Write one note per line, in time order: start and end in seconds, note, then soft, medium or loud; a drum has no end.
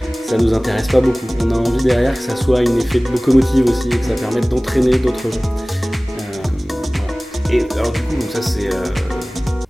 0.00 0.12 C#2 medium
0.00 0.25 D#4 medium
0.00 0.25 E4 medium
0.00 0.25 B4 loud
0.00 shaker soft
0.14 open hi-hat loud
0.28 0.62 B3 medium
0.28 0.62 F#4 medium
0.28 0.62 A#4 medium
0.28 closed hi-hat medium
0.28 shaker medium
0.39 0.74 G#1 loud
0.39 kick loud
0.39 closed hi-hat medium
0.39 shaker medium
0.54 shaker soft
0.64 0.77 B3 medium
0.64 0.78 F#4 medium
0.64 0.78 A#4 medium
0.64 cross-stick medium
0.64 open hi-hat loud
0.78 1.12 G#1 medium
0.78 closed hi-hat medium
0.78 shaker medium
0.89 kick loud
0.89 clap loud
0.89 shaker medium
1.03 1.14 B3 loud
1.03 1.14 F#4 medium
1.03 1.14 A#4 loud
1.03 cross-stick medium
1.03 shaker soft
1.15 open hi-hat loud
1.29 1.62 G#1 medium
1.29 closed hi-hat medium
1.29 shaker medium
1.40 1.60 B3 medium
1.40 1.60 F#4 medium
1.40 1.60 A#4 loud
1.40 kick loud
1.40 closed hi-hat medium
1.40 shaker medium
1.54 shaker soft
1.65 2.01 G#1 loud
1.65 1.78 B3 medium
1.65 1.78 F#4 medium
1.65 1.79 A#4 medium
1.65 open hi-hat loud
1.79 cross-stick medium
1.79 closed hi-hat medium
1.79 shaker medium
1.90 2.26 B3 medium
1.90 2.26 F#4 medium
1.90 2.27 A#4 loud
1.90 kick loud
1.90 clap loud
1.90 closed hi-hat medium
1.90 shaker medium
2.04 2.14 G#1 medium
2.04 shaker soft
2.16 open hi-hat loud
2.29 2.63 C4 medium
2.29 2.63 G4 medium
2.29 2.64 B4 medium
2.29 closed hi-hat medium
2.29 shaker medium
2.41 2.76 A1 loud
2.41 kick loud
2.41 closed hi-hat medium
2.41 shaker medium
2.55 shaker soft
2.66 2.79 C4 medium
2.66 2.79 G4 medium
2.66 2.79 B4 medium
2.66 cross-stick medium
2.66 open hi-hat loud
2.80 3.13 A1 medium
2.80 closed hi-hat medium
2.80 shaker medium
2.91 kick loud
2.91 clap loud
2.91 shaker medium
3.05 3.16 C4 loud
3.05 3.16 G4 medium
3.05 3.16 B4 loud
3.05 cross-stick medium
3.05 shaker soft
3.16 open hi-hat loud
3.30 3.64 A1 medium
3.30 closed hi-hat medium
3.30 shaker medium
3.41 3.61 C4 loud
3.41 3.61 G4 medium
3.41 3.62 B4 loud
3.41 kick loud
3.41 closed hi-hat medium
3.41 shaker medium
3.56 shaker soft
3.67 4.02 A1 medium
3.67 3.80 C4 medium
3.67 3.80 G4 medium
3.67 3.80 B4 medium
3.67 open hi-hat loud
3.81 cross-stick medium
3.81 closed hi-hat medium
3.81 shaker medium
3.92 4.28 C4 medium
3.92 4.28 G4 medium
3.92 4.28 B4 medium
3.92 kick loud
3.92 clap loud
3.92 closed hi-hat medium
3.92 shaker medium
4.06 4.15 A1 medium
4.06 shaker soft
4.17 open hi-hat loud
4.31 4.65 A3 medium
4.31 4.65 E4 medium
4.31 4.65 G#4 medium
4.31 closed hi-hat medium
4.31 shaker medium
4.42 4.78 F#1 loud
4.42 kick loud
4.42 closed hi-hat medium
4.42 shaker medium
4.57 shaker soft
4.68 4.81 A3 medium
4.68 4.81 E4 medium
4.68 4.81 G#4 medium
4.68 kick medium
4.68 cross-stick medium
4.68 open hi-hat loud
4.82 5.15 F#1 medium
4.82 closed hi-hat soft
4.82 shaker medium
4.93 kick loud
4.93 clap loud
4.93 shaker medium
5.07 5.17 A3 loud
5.07 5.18 E4 medium
5.07 5.18 G#4 loud
5.07 cross-stick medium
5.07 shaker soft
5.18 clap soft
5.18 open hi-hat loud
5.32 5.65 F#1 medium
5.32 closed hi-hat soft
5.32 shaker medium
5.43 5.63 A3 loud
5.43 5.63 E4 medium
5.43 5.63 G#4 loud
5.43 kick loud
5.43 closed hi-hat medium
5.43 shaker medium
5.58 shaker soft
5.69 6.09 F#2 medium
5.69 open hi-hat loud
5.82 6.01 A3 medium
5.82 6.01 E4 medium
5.82 6.01 G#4 medium
5.82 cross-stick medium
5.82 closed hi-hat soft
5.82 shaker medium
5.94 kick loud
5.94 clap loud
5.94 closed hi-hat medium
5.94 shaker medium
6.08 6.17 F#1 medium
6.08 6.18 A3 medium
6.08 6.18 E4 medium
6.08 6.19 G#4 medium
6.08 shaker soft
6.19 open hi-hat loud
6.33 closed hi-hat medium
6.33 shaker medium
6.44 6.80 C#2 loud
6.44 kick loud
6.44 closed hi-hat medium
6.44 shaker medium
6.59 shaker soft
6.69 6.83 D#4 medium
6.69 6.83 E4 medium
6.69 6.83 B4 medium
6.69 cross-stick medium
6.69 open hi-hat loud
6.83 7.17 C#2 medium
6.83 closed hi-hat soft
6.83 shaker medium
6.94 kick loud
6.94 clap loud
6.94 shaker medium
7.08 7.19 D#4 loud
7.08 7.19 E4 medium
7.08 7.19 B4 loud
7.08 cross-stick medium
7.08 shaker soft
7.20 open hi-hat loud
7.34 7.67 C#2 medium
7.34 closed hi-hat soft
7.34 shaker medium
7.45 7.65 D#4 loud
7.45 7.65 E4 medium
7.45 7.65 B4 loud
7.45 kick loud
7.45 closed hi-hat medium
7.45 shaker medium
7.60 shaker soft
7.70 8.06 C#2 loud
7.70 7.83 D#4 medium
7.70 7.84 E4 medium
7.70 7.84 B4 medium
7.70 open hi-hat loud
7.84 cross-stick medium
7.84 closed hi-hat soft
7.84 shaker medium
7.95 8.31 D#4 medium
7.95 8.31 E4 medium
7.95 8.32 B4 loud
7.95 kick loud
7.95 clap loud
7.95 closed hi-hat medium
7.95 shaker medium
8.10 8.19 C#2 medium
8.10 shaker soft
8.21 open hi-hat loud
8.34 8.68 B3 medium
8.34 8.69 F#4 medium
8.34 8.69 A#4 medium
8.34 closed hi-hat medium
8.34 shaker medium
8.46 8.81 G#1 loud
8.46 kick loud
8.46 closed hi-hat medium
8.46 shaker medium
8.60 shaker soft
8.71 8.84 B3 medium
8.71 8.84 F#4 medium
8.71 8.84 A#4 medium
8.71 cross-stick medium
8.71 open hi-hat loud
8.85 9.18 G#1 medium
8.85 closed hi-hat medium
8.85 shaker medium
8.96 kick loud
8.96 clap loud
8.96 shaker medium
9.10 9.21 B3 loud
9.10 9.21 F#4 medium
9.10 9.21 A#4 loud
9.10 cross-stick medium
9.10 shaker soft
9.22 open hi-hat loud
9.36 9.65 G#1 medium
9.36 closed hi-hat medium
9.36 shaker medium
9.46 9.65 B3 loud
9.46 9.65 F#4 medium
9.46 9.65 A#4 loud
9.46 kick loud
9.46 closed hi-hat medium
9.46 shaker medium
9.61 shaker soft